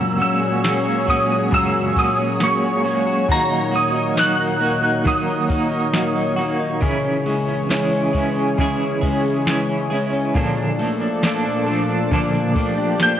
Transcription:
Already playing: F#2 A#2 C#3 F#3 G#3 A#3 C#4 F#4 G#4 A#4 C#5 E6
0.18 A#3 C#4 F#4 E6, ride
0.23 G#3
0.42 F#4
0.63 G#3 A#3 C#4, snare, ride, tambourine
0.67 F#4
0.86 F#4
1.07 A#3 C#4 F#4 D#6, kick, ride
1.11 G#3
1.30 F#4
1.51 F#2 C#3 F#3 G#3 A#3 C#4 F#4 A#4 C#5 E6, kick, ride
1.74 F#4
1.96 A#3 C#4 F#4 D#6, kick, ride
2.00 G#3
2.18 F#4
2.40 G#3 A#3 C#4 C#6, snare, ride, tambourine
2.44 F#4
2.63 F#4
2.84 A#3 C#4 F#4, ride
2.88 G#3
3.07 F#4
3.28 D#3 F#3 A#3 D#4 F#4 A#4 A#5, kick, ride
3.51 D#4
3.71 A#3 D#4 F#4, ride
3.75 A#3 D#6
3.95 D#4
4.16 F#3 A#3 D#4 F#6, snare, ride, tambourine
4.20 F#4
4.39 D#4
4.60 A#3 D#4 F#4, ride
4.64 A#3
4.83 D#4
5.04 D#3 F#3 A#3 D#4 F#4 C#5 D#6, kick, ride
5.27 D#4
5.48 A#3 D#4 F#4, kick, ride
5.53 A#3
5.71 D#4
5.93 F#3 A#3 D#4, snare, ride, tambourine
5.97 F#4
6.16 D#4
6.36 A#3 D#4 F#4, ride
6.41 A#3
6.60 D#4
6.81 C#3 E3 G#3 C#4 E4 G#4, kick, ride
7.05 C#4
7.24 G#3 E4 G#4, ride
7.29 C#4
7.49 C#4
7.69 E3 G#3 C#4 E4, snare, ride, tambourine
7.74 G#4
7.92 C#4
8.13 G#3 E4 G#4, kick, ride
8.17 C#4
8.37 C#4
8.58 C#3 E3 C#4 E4 G#4, kick, ride
8.81 C#4
9.01 G#3 E4 G#4, kick, ride
9.06 C#4
9.25 C#4
9.46 E3 G#3 C#4 E4, snare, ride, tambourine
9.50 G#4
9.69 C#4
9.90 G#3 E4 G#4, ride
9.95 C#4
10.13 C#4
10.34 A#2 D3 F3 A#3 D4 F4 A4 D5, kick, ride
10.57 D4
10.79 A3 A#3 D4 A4, ride
10.83 F3
11.01 D4
11.22 F3 A3 A#3 D4, snare, ride, tambourine
11.27 A4
11.45 D4
11.66 A3 A#3 D4 A4, ride
11.71 F3
11.89 D4
12.11 A#2 D3 F3 A#3 D4 F4 G4 A4, kick, ride
12.33 D4
12.55 A3 A#3 D4 A4, kick, ride
12.59 F3
12.78 D4
12.99 F3 A3 A#3 D4 G6, snare, ride, tambourine
13.03 A4

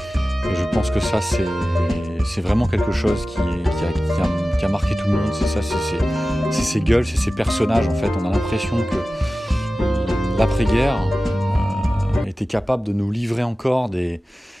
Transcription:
Already playing: F4 A4 D#5
0.00 shaker
0.14 C2 D5 D#5, kick, shaker
0.29 shaker
0.43 D#2 F4 A4 C5 D#5, shaker
0.58 shaker
0.72 C2 F4 A4 C5, snare, shaker
0.77 D#5
0.87 shaker
1.02 F2 F4 A#4 C5 D5, snare
1.17 shaker
1.31 F4 A#4 C5 D5, kick, shaker
1.46 A#4, shaker
1.61 F2, shaker
1.75 F4 A#4 C5 D5, shaker
1.89 F3, snare, shaker
2.04 shaker
2.19 F2 D5, kick, shaker
2.34 shaker
2.48 D2 C5, kick, shaker
2.64 F2, shaker
2.77 F4 A#4 C5 D5, kick, shaker
2.93 D2, shaker
3.06 C2 F4 A#4 C5 D5, snare, shaker
3.21 shaker
3.35 D2 F4 A#4 C5 D5, snare, shaker
3.51 F2, shaker
3.65 D#2 D#4 G4 A#4 D5, kick, shaker
3.80 A#4, shaker
3.95 D#2, shaker
4.09 D#4 A#4 C5 D5, shaker
4.24 D#3 D5, snare, shaker
4.38 shaker
4.53 D#2 D5, kick, shaker
4.68 shaker
4.82 G2 D5, kick, shaker
4.97 shaker
5.12 D#2 D#4 G4 A#4 C5 D5
5.26 shaker
5.40 D2 D#4 G4 A#4 D5, snare, shaker
5.55 shaker
5.70 D#2 D#4 G4 A#4 D5, shaker
5.85 shaker
5.99 D#2 C4 G4 C5 D#5, kick, shaker
6.14 A#4, shaker
6.29 D#2, shaker
6.42 C4 G4 C5 D#5, shaker
6.58 D#3, snare, shaker
6.72 shaker
6.87 D#2 D5, kick
7.02 shaker
7.16 G2 D5, kick, shaker
7.31 shaker
7.45 F2 C4 C5 D#5, kick
7.61 shaker
7.74 D#2 C4 G4 C5 D#5, snare, shaker
7.90 shaker
8.03 F2 D#4 F4 A4 C5, snare, shaker
8.19 shaker
8.33 D#4 F4 A4 C5, kick, shaker
8.48 A4, shaker
8.63 F2
8.77 D#4 F4 C5, shaker
8.91 F3 D5, snare, shaker
9.06 shaker
9.21 A2 D5, kick
9.36 shaker
9.48 A1 C5 D5, kick, shaker
9.66 shaker
9.79 C2 D#4 F4 A4 C5
9.95 shaker
10.08 A1 D#4 F4 A4 C5, snare, shaker
10.24 shaker
10.37 G1 D4 G4 A#4 D5, snare, shaker
10.53 shaker
10.66 D4 G4 A#4 D5, kick, shaker
10.81 A#4, shaker
10.97 G1
11.11 D4 G4 C5 D5, shaker
11.25 G2, snare, shaker
11.40 shaker
11.55 G2 D5, kick
11.70 shaker
11.84 G1 D5, kick, shaker
11.99 shaker
12.13 A#1 D4 G4 A#4 C5 D5, kick, shaker

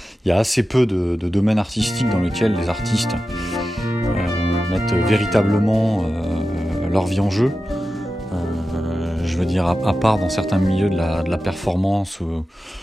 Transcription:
1.79 A#2 F4 A#4 D5 F5, concert bass drum, snare, crash
2.04 F3 D4 F4, snare
2.30 F2 A#4 G5, concert bass drum, snare
2.52 F3 D4 F4, snare
2.67 A4 F5, snare
2.79 A#2, concert bass drum, snare
3.02 F3 D4 F4
3.16 snare
3.28 F2 F4 D5, concert bass drum, snare
3.52 F3 D4 F4, snare
3.77 A#2 D4 A#4, concert bass drum, snare
4.02 F3 D4 F4, snare
4.14 D#4 C5
4.26 F2 F4 D5, concert bass drum, snare
4.50 F3 D4 F4, snare
4.63 snare
4.75 A#2 A#4 F5, concert bass drum, snare
4.99 F3 D4 F4
5.12 snare
5.24 F2 A3 A4, concert bass drum, snare
5.48 F3 D4 F4, snare
5.61 A#3 A#4
5.73 A#1, concert bass drum, snare, crash
5.86 snare
5.97 A#3 D4 F4 F5, snare
6.22 F2 G3 D4 D5, concert bass drum, snare
6.47 A#3 D4 F4 F5
6.70 A#1 F3 D4 D5, concert bass drum, snare
6.95 A#3 D4 F4 F5
7.08 snare
7.20 F2 G3, concert bass drum, snare
7.44 A#3 D4 D#4 F4 D#5 F5, snare
7.69 B1 D4 D5, concert bass drum, snare
7.82 snare
7.94 G3 D4 G4 F5, snare
8.05 B3 B4
8.18 B1, concert bass drum, snare
8.43 G3 A3 D4 G4 A4 F5
8.68 B1 G3 G4, concert bass drum, snare
8.92 G3 D4 G4 F5
9.05 snare
9.17 B1 F3, concert bass drum, snare
9.41 G3 D4 G4 F5, snare
9.65 C2 D#3 C4 C5, concert bass drum, snare, crash
9.79 snare
9.89 G3 D#4 G4 D#5, snare
10.15 G1 D#4 D#5, concert bass drum, snare
10.39 G3 D#4 G4 D#5
10.52 D4 D5
10.64 D#2 C4 C5, concert bass drum, snare
10.89 G3 D#4 G4 C5
11.02 snare
11.14 D#2, concert bass drum, snare
11.38 G3 D#4 G4 C5, snare
11.62 F2 D3 F3 F4, concert bass drum, snare

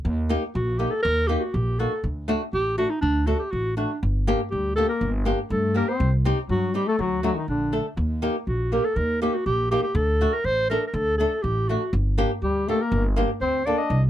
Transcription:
0.05 D#2
0.29 A#3 D#4 G4
0.55 A#1 F#4
0.79 A#3 D#4 G4
0.90 A4
1.03 D#2 A#4
1.27 A#3 D#4 G4
1.38 F#4 G4
1.53 A#1 G4
1.79 A#3 D#4 F#4 A4
2.04 D2
2.28 A3 D4 F#4
2.53 A1 G4
2.78 A3 D4 F#4 A4
2.90 D#4
3.01 D2 D4
3.27 A3 D4 F#4 A4
3.39 G4
3.51 A1 F#4
3.77 A3 D4 F#4
4.03 G1
4.27 A#3 D4 G4
4.51 D2 G3 G4
4.76 A3 A#3 D4 G4 A4
4.88 A#3 A#4
5.01 G1
5.25 A#3 D4 G4
5.50 G2 A3 A4
5.74 A#3 D4 G4 A#4
5.88 C4 C5
6.00 C2
6.25 C4 D#4 G4
6.49 G2 F#3 F#4
6.74 G3 C4 D#4 G4
6.87 A3 A4
6.99 D2 F#3 F#4
7.23 F#3 A3 D4 F#4
7.34 D#3 D#4
7.48 A#1 D3 D4
7.72 A3 D4 A4
7.97 D#2
8.22 A#3 D#4 G4
8.47 A#1 F#4
8.72 A#3 D#4 G4 A#4
8.84 A4
8.96 D#2 A#4
9.22 A#3 D#4 G4
9.34 F#4
9.46 A#1 G4
9.71 A#3 D#4 G4
9.83 G4
9.95 D2 A4
10.21 A3 D4 F#4
10.33 A#4
10.44 A1 C5
10.70 A3 D4 A4 A#4
10.87 A#4
10.94 D2 A4
11.18 A3 D4 A4
11.42 A1 G4
11.68 A3 D4 F#4
11.93 G1
12.18 A#3 D4 G4
12.42 D2 G3 G4
12.67 A3 A#3 D4 G4 A4
12.81 A#3 A#4
12.92 G1
13.16 A#3 D4 G4
13.41 D2 C4 C5
13.66 A#3 D4 A4 D5
13.78 D#5
13.90 C2

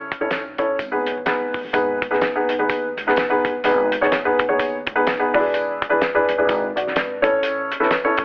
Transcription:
Already playing: A1 C#4 E4 A4 C#5
0.12 kick, closed hi-hat
0.21 A1 C#4 E4 A4 C#5
0.31 B1, snare, closed hi-hat, tambourine
0.58 A1 C#4 E4 A4 C#5, kick, closed hi-hat
0.79 G#1, kick, closed hi-hat, tambourine
0.91 B3 D#4 G#4 B4
1.06 B1, closed hi-hat
1.17 A1
1.26 B3 D#4 G#4 B4, snare, closed hi-hat, tambourine
1.41 G#1
1.54 F#1, kick, open hi-hat
1.65 G1
1.73 G#1 B3 D#4 G#4 B4, kick, closed hi-hat, tambourine
2.02 kick, closed hi-hat
2.11 B1 B3 D#4 G#4 B4, snare
2.21 snare, closed hi-hat, tambourine
2.35 B3 D#4 G#4 B4
2.49 B1, closed hi-hat
2.59 D#2 B3 D#4 G#4 B4
2.69 kick, closed hi-hat, tambourine
2.97 C#2, closed hi-hat
3.07 B3 D#4 G#4 B4, snare
3.16 B1, snare, closed hi-hat, tambourine
3.30 B3 D#4 G#4 B4
3.45 G1, kick, closed hi-hat
3.64 G#1 B3 D#4 G#4 B4, closed hi-hat, tambourine
3.92 closed hi-hat
4.01 B1 B3 D#4 G#4 C#5, snare
4.12 snare, closed hi-hat, tambourine
4.25 B3 D#4 G#4 B4
4.39 B1, kick, closed hi-hat
4.48 D#2 B3 D#4 G#4 C#5
4.59 kick, closed hi-hat, tambourine
4.87 C#2, kick, closed hi-hat
4.95 B3 D#4 G#4 B4
5.07 B1, snare, closed hi-hat, tambourine
5.19 B3 D#4 G#4 B4
5.34 E1 D4 E4 F#4 B4, kick, open hi-hat
5.39 G#4
5.54 closed hi-hat, tambourine
5.82 kick, closed hi-hat
5.89 E1 D4 E4 G#4 B4
6.02 snare, closed hi-hat, tambourine
6.15 D4 E4 G#4 B4
6.29 G#1, closed hi-hat
6.38 G#1 D4 E4 G#4 B4
6.49 kick, closed hi-hat, tambourine
6.76 B1 F#4 D5, closed hi-hat
6.87 snare
6.96 G#1 D4 B4, snare, closed hi-hat, tambourine
7.22 A1 C#4 E4 A4 C#5, kick, closed hi-hat
7.43 closed hi-hat, tambourine
7.71 closed hi-hat
7.80 C#2 C#4 E4 A4 B4, snare
7.91 snare, closed hi-hat, tambourine
8.04 C#4 E4 A4 C#5
8.17 E2, kick, closed hi-hat

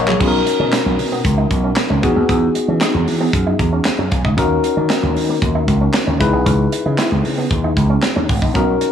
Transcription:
Already playing: A#1
0.07 F#3 G#4 C#5, clap
0.20 B1 B3 C#4 D#4 F#4 G#4, kick, crash
0.28 A#4
0.46 muted clean electric guitar stroke, closed hi-hat
0.60 B2 C#4
0.72 D#4, snare, clap, closed hi-hat
0.86 B1, muted clean electric guitar stroke
0.99 B2, open hi-hat
1.12 B3
1.25 C#2, kick, closed hi-hat
1.38 D#4
1.51 B1, muted clean electric guitar stroke, kick, closed hi-hat
1.64 C#4
1.76 snare, clap, closed hi-hat
1.90 C#2 C#4
2.02 E2 B3 D#4 F#4 G#4, muted clean electric guitar stroke, kick, closed hi-hat
2.16 D#2 B3
2.29 E2 B3, kick, closed hi-hat
2.55 muted clean electric guitar stroke, closed hi-hat
2.68 E3 C#4
2.81 D#4, snare, clap, closed hi-hat
2.94 E2, muted clean electric guitar stroke
3.07 E3, open hi-hat
3.20 B3
3.33 F#2, kick, closed hi-hat
3.47 D#4
3.59 E2, muted clean electric guitar stroke, kick, closed hi-hat
3.73 C#4
3.85 snare, clap, closed hi-hat
3.99 F#2 C#4
4.12 B1, muted clean electric guitar stroke, kick, closed hi-hat
4.25 C#2 D#4, kick
4.37 D#2 C#4 D#4 F#4 A#4, kick, closed hi-hat
4.64 muted clean electric guitar stroke, closed hi-hat
4.77 D#3 C#4
4.90 D#4, snare, clap, closed hi-hat
5.03 D#2, muted clean electric guitar stroke
5.16 D#3, open hi-hat
5.29 A#3
5.42 D#2, kick, closed hi-hat
5.55 D#4
5.68 C#2, muted clean electric guitar stroke, kick, closed hi-hat
5.81 C#4
5.94 snare, clap, closed hi-hat
6.07 D#2 C#4
6.20 C#2 D#4 E4 G#4 B4, muted clean electric guitar stroke, kick, closed hi-hat
6.33 B1 B3
6.46 C#2 C#4, kick, closed hi-hat
6.72 muted clean electric guitar stroke, closed hi-hat
6.85 C#3 D#4
6.98 E4, snare, clap, closed hi-hat
7.12 C#2, muted clean electric guitar stroke
7.25 C#3, open hi-hat
7.38 B3
7.51 D#2, kick, closed hi-hat
7.64 D#4
7.77 C#2, muted clean electric guitar stroke, kick, closed hi-hat
7.90 C#4
8.02 snare, clap, closed hi-hat
8.16 D#2 C#4
8.29 G#1, muted clean electric guitar stroke, kick, open hi-hat
8.42 A#1 D#4, kick
8.54 B1 B3 C#4 D#4 F#4 A#4, kick, closed hi-hat
8.81 muted clean electric guitar stroke, closed hi-hat

